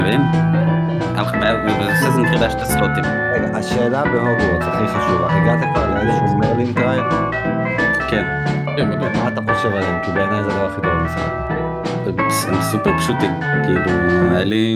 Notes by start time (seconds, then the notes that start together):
0.00 B1 B2 E3 B3 E4 G4 B4 G5
0.32 A1 B2 E3 B3 E4 G4, snare, hi-hat pedal
0.53 F4 D5
0.66 G1 B2 E3 B3 E4 F4 G4 D5, brush sweep
0.88 F4 D5
0.99 B1 B2 E3 B3 E4 G4 E5, snare, hi-hat pedal
1.22 snare
1.33 C2 C3 E3 A3 E4 A4 E5, brush sweep
1.67 A1 C3 E3 A3 E4 A4 C5 G5, snare, hi-hat pedal
1.89 E3 C5 A5, snare
2.01 B1 C3 E3 A3 E4 A4 E5 B5, brush sweep
2.23 E3 C5 A5
2.35 C2 C3 E3 A3 E4 A4 C5 G5, snare, hi-hat pedal
2.57 snare
2.69 D2 D3 A3 C4 F#4 A4 F#5, brush sweep
3.03 E2 A2 D3 A3 C4 F#4 A4 D5, snare, hi-hat pedal
3.36 F#2 D3 A3 C4 F#4 A4, brush sweep
3.70 A2 D3 A3 C4 F#4 A4, snare, hi-hat pedal
3.93 snare
4.04 F#2 B2 F#3 B3 D4 F#4 B4, brush sweep
4.26 B2 F#4 D5
4.38 E2 B2 F#3 B3 D4 F#4, snare, hi-hat pedal
4.59 B2 G4 E5, snare
4.72 D2 B2 F#3 B3 D4 F#4, brush sweep
4.94 B2 F#4 D5
5.07 B1 B2 F#3 B3 D4 F#4, snare, hi-hat pedal
5.28 E3 D5 B5, snare
5.41 E2 E3 B3 D4 G#4, brush sweep
5.62 D3 B4 G#5
5.74 D2 B2 E3 B3 D4 G#4 E5, snare, hi-hat pedal
5.96 D3 B4 G#5
6.09 B1 E3 B3 D4 G#4, brush sweep
6.42 G#1 E3 B3 D4 G#4, snare, hi-hat pedal
6.64 snare
6.76 A1 A2 E3 A3 C4 E4 B4 C5, brush sweep
6.98 B2 F#4 D5
7.10 A#1 E3 A3 C4 E4 B4, snare, hi-hat pedal
7.32 C3 G4 E5, snare
7.44 B1 E3 A3 C4 E4 B4, brush sweep
7.65 A2 E4 C5
7.78 C2 B2 E3 A3 C4 E4 A4 B4 D5, snare, hi-hat pedal
8.00 C3 G4 E5, snare
8.12 D2 D3 F#3 A3 D4 F#4 A4 F#5, brush sweep
8.45 E2 D3 F#3 A3 D4 F#4, snare, hi-hat pedal
8.67 D5
8.80 F#2 D3 F#3 A3 D4 F#4 E5, brush sweep
9.02 D5
9.13 A2 D3 F#3 A3 D4 F#4 D5, snare, hi-hat pedal
9.47 G1 A2 G3 B3 D4 G4 A4 D5, brush sweep
9.70 B2 G4 E5
9.81 G3 B3 D4 A4, snare, hi-hat pedal
10.03 snare
10.14 D2 A2 G3 B3 D4 G4 A4 D5, brush sweep
10.37 G2 D4 B4
10.49 G3 B3 D4 A4, snare, hi-hat pedal
10.83 E1 G2 E3 G3 B3 F#4 D5, brush sweep
11.05 B2 G4 E5
11.16 E3 G3 B3 F#4, snare, hi-hat pedal
11.38 kick
11.49 C2 E3 G3 B3 F#4 B4, brush sweep
11.83 B1 E3 G3 B3 F#4 B4, snare, hi-hat pedal
12.17 A1 A2 E3 G3 C#4 E4 A4 C#5, brush sweep
12.40 A2 G4 E5
12.52 E3 G3 C#4 E4 A4, snare, hi-hat pedal
12.85 E2 E3 G3 C#4 E4 A4 C#5 A5, brush sweep
13.08 C#3 B4 G5
13.18 E3 G3 C#4 E4 A4, snare, hi-hat pedal
13.41 D3 A4 F#5, snare
13.53 D2 D3 A3 C4 F#4 A4, brush sweep
13.76 C3 G4 E5
13.86 A2 D3 A3 C4 F#4 A4 D5, snare, hi-hat pedal
14.09 snare
14.21 A1 D3 A3 C4 F#4 A4, brush sweep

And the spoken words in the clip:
מבין? ב Assassin's Creed היה שתי סלוטים רגע, השאלה בהוגוורטס הכי חשובה, הגעת כבר. לאיזשהו Merlin trial? כן כן. מה אתה חושב עליהם? כי בעיניי זה הדבר הכי טוב במשחק. הם סופר פשוטים כאילו היה לי